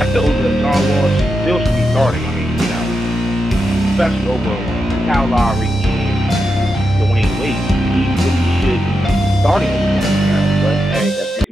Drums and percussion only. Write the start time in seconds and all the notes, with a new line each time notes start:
0.26 kick
0.72 snare, open hi-hat
1.19 kick
1.66 kick, open hi-hat
2.58 snare, open hi-hat
3.51 kick, open hi-hat
4.44 high tom
4.68 mid tom
4.90 mid tom
5.14 kick
5.38 kick, open hi-hat
5.84 kick
6.30 snare, open hi-hat
7.23 kick, open hi-hat
7.70 kick
8.17 snare, open hi-hat
8.62 kick
9.09 kick, open hi-hat
10.01 snare, open hi-hat
10.94 open hi-hat
11.41 kick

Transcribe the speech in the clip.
I feel that John Wall still should be starting. I mean, you know, especially over Cal Lowry and Dwyane Wade. He really should be starting over both these guys. But hey, that's just